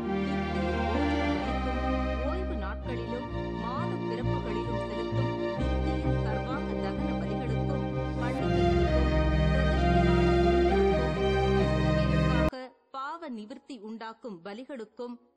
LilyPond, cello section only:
\new Staff \with { instrumentName = "Cello section" } { \clef bass \time 3/4 \key c \minor \tempo 4 = 130 g4. bes8 d'4 | c'2 r4 | bes,4 bes,4 bes,4 | bes,4 bes,4 bes,4 |
c4 c4 c4 | c4 c4 c8 c8 | f4 ees4 ees4 | f2 g8 ees8 |
g4 ees4 ees4 | }